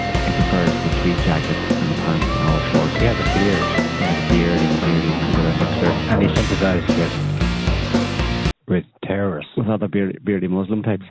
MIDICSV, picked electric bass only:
0, 0, Header, 1, 2, 480
1, 0, Start_track
1, 0, Key_signature, -2, "minor"
1, 0, Tempo, 519481
1, 125, Time_signature, 4, 2, 24, 8
1, 7863, End_track
2, 0, Start_track
2, 0, Title_t, "Picked electric bass"
2, 0, Program_c, 0, 34
2, 140, Note_on_c, 0, 29, 104
2, 578, Note_off_c, 0, 29, 0
2, 608, Note_on_c, 0, 29, 94
2, 1051, Note_off_c, 0, 29, 0
2, 1098, Note_on_c, 0, 29, 91
2, 1314, Note_off_c, 0, 29, 0
2, 1325, Note_on_c, 0, 29, 94
2, 1547, Note_off_c, 0, 29, 0
2, 1570, Note_on_c, 0, 29, 87
2, 1789, Note_off_c, 0, 29, 0
2, 1799, Note_on_c, 0, 29, 93
2, 2054, Note_off_c, 0, 29, 0
2, 2054, Note_on_c, 0, 28, 100
2, 2271, Note_off_c, 0, 28, 0
2, 2291, Note_on_c, 0, 28, 87
2, 2509, Note_off_c, 0, 28, 0
2, 2524, Note_on_c, 0, 28, 97
2, 2968, Note_off_c, 0, 28, 0
2, 3010, Note_on_c, 0, 28, 93
2, 3228, Note_off_c, 0, 28, 0
2, 3234, Note_on_c, 0, 28, 92
2, 3460, Note_off_c, 0, 28, 0
2, 3480, Note_on_c, 0, 40, 87
2, 3703, Note_off_c, 0, 40, 0
2, 3732, Note_on_c, 0, 39, 91
2, 3949, Note_off_c, 0, 39, 0
2, 3970, Note_on_c, 0, 39, 97
2, 4411, Note_off_c, 0, 39, 0
2, 4456, Note_on_c, 0, 39, 92
2, 4894, Note_off_c, 0, 39, 0
2, 4928, Note_on_c, 0, 39, 92
2, 5147, Note_off_c, 0, 39, 0
2, 5164, Note_on_c, 0, 39, 87
2, 5385, Note_off_c, 0, 39, 0
2, 5401, Note_on_c, 0, 39, 86
2, 5624, Note_off_c, 0, 39, 0
2, 5639, Note_on_c, 0, 39, 88
2, 5863, Note_off_c, 0, 39, 0
2, 5875, Note_on_c, 0, 31, 101
2, 6101, Note_off_c, 0, 31, 0
2, 6129, Note_on_c, 0, 31, 83
2, 6349, Note_off_c, 0, 31, 0
2, 6365, Note_on_c, 0, 33, 101
2, 6587, Note_off_c, 0, 33, 0
2, 6611, Note_on_c, 0, 31, 79
2, 6831, Note_off_c, 0, 31, 0
2, 6847, Note_on_c, 0, 34, 96
2, 7068, Note_off_c, 0, 34, 0
2, 7089, Note_on_c, 0, 31, 100
2, 7533, Note_off_c, 0, 31, 0
2, 7572, Note_on_c, 0, 34, 100
2, 7792, Note_off_c, 0, 34, 0
2, 7814, Note_on_c, 0, 38, 102
2, 7863, Note_off_c, 0, 38, 0
2, 7863, End_track
0, 0, End_of_file